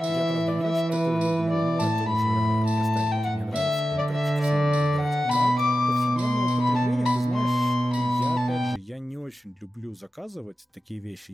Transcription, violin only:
\new Staff \with { instrumentName = "Violin" } { \time 6/8 \key d \mixolydian \tempo 4. = 68 e''8. d''16 e''8 b'4 d''8 | a''8 b''4 a''8. g''16 fis''8 | e''8. d''16 e''8 d''4 fis''8 | b''8 d'''4 c'''8. b''16 a''8 |
b''8 c'''4 b''8. a''16 g''8 | }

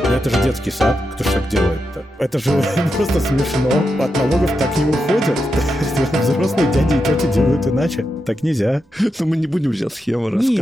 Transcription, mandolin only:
\new Staff \with { instrumentName = "Mandolin" } { \time 4/4 \key d \phrygian \tempo 4 = 98 <d'' f'' g''>16 r16 <d'' f'' g''>16 r8 <d'' f'' g''>16 r8 <d'' f'' g''>16 r16 <d'' f'' g''>16 r4 r16 | r1 | r1 | r1 | }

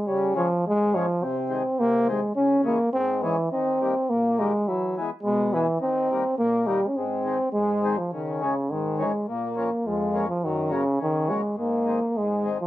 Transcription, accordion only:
\new Staff \with { instrumentName = "Accordion" } { \clef bass \time 2/4 \key aes \major \tempo 4 = 104 << { r8 <f aes des'>8 r8 <f aes des'>8 | r8 <ees aes c'>8 r8 <ees aes c'>8 | r8 <fes aes des'>8 r8 <fes aes des'>8 | r8 <ees g bes>8 r8 <ees g bes>8 |
r8 <e gis b>8 r8 <e gis b>8 | r8 <ees g bes>8 r8 <ees g bes>8 | r8 <ees aes c'>8 r8 <ees aes c'>8 | \key des \major r8 <ees aes des'>8 r8 <ees aes des'>8 |
r8 <f bes des'>8 r8 <f bes des'>8 | r8 <ges bes des'>8 r8 <ges bes des'>8 | r8 <ees aes c'>8 r8 <ees aes c'>8 | } \\ { des4 aes,4 | c4 c4 | des4 aes,4 | ees4 bes,4 |
e4 b,4 | ees4 bes,4 | aes,4 aes,4 | des4 aes,4 |
bes,4 f,4 | ges,4 des4 | aes,4 aes,4 | } >> }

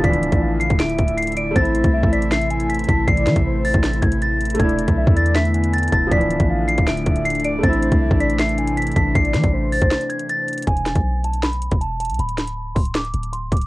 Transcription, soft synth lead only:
\new Staff \with { instrumentName = "Soft synth lead" } { \time 4/4 \key a \minor \tempo 4 = 158 d''4 f''4 e''4. d''8 | c''4 e''8 d''8 e''8 gis''4 a''8 | d''4 c''2 r4 | d''4 e''8 d''8 e''8 gis''4 a''8 |
d''4 f''4 e''4. d''8 | c''4 e''8 d''8 e''8 gis''4 a''8 | d''4 c''2 r4 | r1 |
r1 | }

